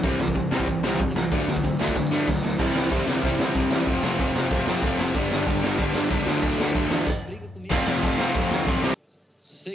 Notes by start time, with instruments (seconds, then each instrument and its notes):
0.03 picked electric bass C2, overdriven electric guitar C3 E3 G3 C4, kick, open hi-hat
0.20 picked electric bass C2, overdriven electric guitar C3 E3 G3, snare
0.28 kick
0.35 picked electric bass C2, overdriven electric guitar C3 E3 G3, kick, open hi-hat
0.51 picked electric bass E2, overdriven electric guitar C3 E3 G3 C4, snare
0.60 kick
0.67 picked electric bass C2, overdriven electric guitar C3 E3 G3, kick, open hi-hat
0.83 picked electric bass C2, overdriven electric guitar C3 E3 G3 C4, snare
0.99 picked electric bass C2, overdriven electric guitar C3 E3 G3, kick, open hi-hat
1.16 overdriven electric guitar C3 E3 G3, snare
1.32 picked electric bass D2, overdriven electric guitar D3 F#3 A3 D4, kick, open hi-hat
1.46 picked electric bass D2, overdriven electric guitar D3 F#3 A3, snare
1.56 kick
1.64 picked electric bass C3, overdriven electric guitar D3 F#3 A3, kick, open hi-hat
1.78 picked electric bass D2, overdriven electric guitar D3 F#3 A3 D4, snare
1.88 kick
1.95 picked electric bass G2, overdriven electric guitar D3 F#3 A3, kick, snare
2.11 overdriven electric guitar D3 F#3 A3 D4, snare
2.28 picked electric bass D2, overdriven electric guitar D3 F#3 A3, kick, snare
2.43 picked electric bass D2, overdriven electric guitar D3 F#3 A3, snare
2.58 picked electric bass C2, overdriven electric guitar C3 E3 G3 C4 E4, kick, crash
2.74 picked electric bass C2, overdriven electric guitar C3 E3 G3 C4 E4, snare
2.90 picked electric bass C2, overdriven electric guitar C3 E3 G3 C4 E4, kick, open hi-hat
3.06 picked electric bass C2, overdriven electric guitar C3 E3 G3 C4 E4, snare
3.22 picked electric bass C2, overdriven electric guitar C3 E3 G3 C4 E4, kick, open hi-hat
3.39 picked electric bass C3, overdriven electric guitar C3 E3 G3 C4 E4, snare
3.54 picked electric bass C2, overdriven electric guitar C3 E3 G3 C4 E4, kick, open hi-hat
3.70 picked electric bass E2, overdriven electric guitar C3 E3 G3 C4 E4, snare
3.87 picked electric bass F1, overdriven electric guitar F2 C3 F3 A3 C4 F4, kick, open hi-hat
4.02 picked electric bass F1, overdriven electric guitar F2 C3 F3 A3 C4 F4, snare
4.19 picked electric bass F1, overdriven electric guitar F2 C3 F3 A3 C4 F4, kick, open hi-hat
4.34 picked electric bass F1, overdriven electric guitar F2 C3 F3 A3 C4 F4, snare
4.51 picked electric bass C2, overdriven electric guitar F2 C3 F3 A3 C4 F4, kick, open hi-hat
4.66 picked electric bass F1, overdriven electric guitar F2 C3 F3 A3 C4 F4, snare
4.82 picked electric bass C2, overdriven electric guitar F2 C3 F3 A3 C4 F4, kick, open hi-hat
4.98 picked electric bass F1, overdriven electric guitar F2 C3 F3 A3 C4 F4, snare
5.14 picked electric bass G1, overdriven electric guitar G2 D3 G3 B3 D4, kick, open hi-hat
5.30 picked electric bass G1, overdriven electric guitar G2 D3 G3 B3 D4, snare
5.46 picked electric bass G1, overdriven electric guitar G2 D3 G3 B3 D4, kick, open hi-hat
5.62 picked electric bass G1, overdriven electric guitar G2 D3 G3 B3 D4, snare
5.78 picked electric bass G1, overdriven electric guitar G2 D3 G3 B3 D4, kick, open hi-hat
5.93 overdriven electric guitar G2 D3 G3 B3 D4, picked electric bass G2, snare
6.10 picked electric bass C#2, overdriven electric guitar G2 D3 G3 B3 D4, kick, open hi-hat
6.27 picked electric bass D2, overdriven electric guitar D3 F#3 A3 D4, snare
6.42 picked electric bass D2, overdriven electric guitar D3 F#3 A3 D4, kick, open hi-hat
6.58 picked electric bass D2, overdriven electric guitar D3 F#3 A3 D4, snare
6.74 picked electric bass D2, overdriven electric guitar D3 F#3 A3 D4, kick, open hi-hat
6.90 picked electric bass E2, overdriven electric guitar D3 F#3 A3 D4, snare
7.07 kick, crash
7.70 picked electric bass F1, overdriven electric guitar F2 C3 F3 A3 C4 F4 A4, kick, crash
7.87 picked electric bass F1, snare
8.03 picked electric bass F1, kick, crash
8.18 picked electric bass F1, overdriven electric guitar F2 C3 F3 A3 C4 F4, snare
8.34 picked electric bass F1, kick, crash
8.51 picked electric bass D2, snare
8.66 picked electric bass B1, overdriven electric guitar F2 C3 F3 A3 C4 F4, kick, crash
8.83 picked electric bass C2, overdriven electric guitar C3 E3 G3 C4 E4 G4, snare